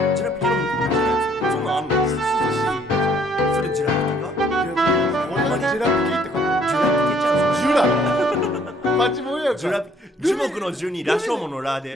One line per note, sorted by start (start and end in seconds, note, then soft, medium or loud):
0.00 0.12 F#2 medium
0.00 0.12 C#3 medium
0.00 0.12 F#3 medium
0.00 0.12 A#3 medium
0.00 0.12 C#4 medium
0.00 0.12 F#4 medium
0.00 0.26 C#5 medium
0.40 0.62 C#2 medium
0.40 0.62 C#3 medium
0.40 0.62 F#3 soft
0.40 0.62 A#3 soft
0.40 0.62 C#4 soft
0.40 0.62 F#4 medium
0.40 0.79 A#4 loud
0.73 0.79 B1 soft
0.79 0.85 C2 medium
0.79 0.86 A#4 medium
0.85 0.91 C#2 medium
0.90 1.12 D2 medium
0.90 1.12 D3 medium
0.90 1.12 A3 medium
0.90 1.12 B3 medium
0.90 1.12 D4 medium
0.90 1.12 F#4 medium
0.90 1.39 A4 loud
1.41 1.62 A1 medium
1.41 1.62 A2 medium
1.41 1.62 D3 medium
1.41 1.62 A3 soft
1.41 1.62 B3 medium
1.41 1.62 B3 soft
1.41 1.62 D4 soft
1.41 1.62 F#4 medium
1.41 1.54 G4 medium
1.67 1.78 F#4 medium
1.90 2.11 D2 medium
1.90 2.11 D3 medium
1.90 2.11 A3 medium
1.90 2.11 B3 medium
1.90 2.11 D4 medium
1.90 2.12 F#4 medium
1.90 2.03 F#4 medium
2.17 2.67 A4 loud
2.40 2.61 A1 medium
2.40 2.61 A2 medium
2.40 2.61 D3 soft
2.40 2.61 A3 soft
2.40 2.61 B3 soft
2.40 2.61 D4 soft
2.40 2.61 F#4 medium
2.67 2.77 F#4 medium
2.90 3.10 G1 medium
2.90 3.11 G2 medium
2.90 3.11 D3 medium
2.90 3.11 A3 medium
2.90 3.11 B3 medium
2.90 3.11 G4 medium
2.90 3.60 G4 medium
3.38 3.59 D2 medium
3.38 3.59 D3 medium
3.38 3.59 A3 soft
3.38 3.59 A3 medium
3.38 3.59 B3 soft
3.38 3.59 B3 medium
3.38 3.59 G4 medium
3.38 3.60 G4 medium
3.38 3.64 B4 loud
3.63 3.88 A4 medium
3.87 4.08 G1 medium
3.87 4.08 G2 medium
3.87 4.08 D3 medium
3.87 4.08 A3 medium
3.87 4.08 B3 medium
3.87 4.09 B3 medium
3.87 4.08 G4 medium
3.87 4.22 G4 medium
3.87 4.09 G4 medium
4.37 4.58 D2 medium
4.37 4.58 D3 medium
4.37 4.58 A3 soft
4.37 4.58 A3 medium
4.37 4.58 B3 soft
4.37 4.58 B3 medium
4.37 4.58 G4 medium
4.37 4.44 G4 loud
4.51 4.61 F#4 loud
4.76 5.09 E4 loud
4.86 5.07 F#2 medium
4.86 5.07 E3 medium
4.86 5.07 F#3 medium
4.86 5.07 B3 medium
4.86 5.07 C#4 medium
4.86 5.07 E4 medium
4.86 5.07 F#4 medium
5.13 5.24 D4 medium
5.35 5.56 C#2 medium
5.35 5.57 C#3 medium
5.35 5.56 E3 medium
5.35 5.56 B3 medium
5.35 5.57 B3 soft
5.35 5.56 C#4 soft
5.35 5.42 C#4 medium
5.35 5.56 E4 medium
5.35 5.56 F#4 medium
5.35 5.57 F#4 medium
5.49 5.54 B3 medium
5.62 5.72 C#4 medium
5.84 6.06 F#2 medium
5.84 6.05 E3 medium
5.84 6.06 F#3 medium
5.84 6.05 A#3 medium
5.84 6.06 A#3 medium
5.84 6.06 C#4 medium
5.84 6.05 E4 medium
5.84 6.09 E4 medium
5.84 6.06 F#4 medium
6.11 6.22 E4 medium
6.34 6.55 C#2 medium
6.34 6.55 C#3 medium
6.34 6.55 E3 soft
6.34 6.55 A#3 soft
6.34 6.55 A#3 medium
6.34 6.55 C#4 soft
6.34 6.55 E4 soft
6.34 6.55 F#4 medium
6.34 6.58 F#4 medium
6.61 6.71 E4 medium
6.73 8.30 D4 medium
6.83 7.05 B1 medium
6.83 7.05 B2 medium
6.83 7.05 D3 medium
6.83 7.05 B3 medium
6.83 7.05 C#4 medium
6.83 7.05 D4 medium
6.83 7.05 F#4 medium
7.33 7.55 F#1 medium
7.33 7.55 F#2 medium
7.33 7.55 D3 medium
7.33 7.54 B3 medium
7.33 7.54 B3 soft
7.33 7.55 C#4 medium
7.33 7.55 C#4 soft
7.33 7.55 D4 medium
7.33 7.55 F#4 medium
7.83 8.05 B1 medium
7.83 8.04 B2 medium
7.83 8.04 D3 medium
7.83 8.04 B3 medium
7.83 8.05 B3 medium
7.83 8.05 C#4 medium
7.83 8.05 D4 medium
7.83 8.05 F#4 medium
8.33 8.55 F#2 medium
8.33 8.55 E3 soft
8.33 8.55 F#3 soft
8.33 8.55 A#3 medium
8.33 8.55 A#3 soft
8.33 8.55 C#4 soft
8.33 8.55 E4 soft
8.33 8.55 F#4 soft
8.33 8.55 F#4 medium
8.84 9.05 B1 medium
8.84 9.05 B3 medium
8.84 9.05 B3 soft
8.84 9.05 C#4 soft
8.84 9.05 D4 medium
8.84 9.08 F#4 medium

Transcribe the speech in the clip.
ジェラピケのモコモコじゃないやつ、そんなんあんの？す涼しいやつがあって。それジェラピケが？ジェラピケなんですよ。俺ほんまに？だってジェラピケ行って買ったもん。ジュラピケちゃんそれ。ジュラ。パチモンやジュラかピ樹木の樹に羅生門のラで。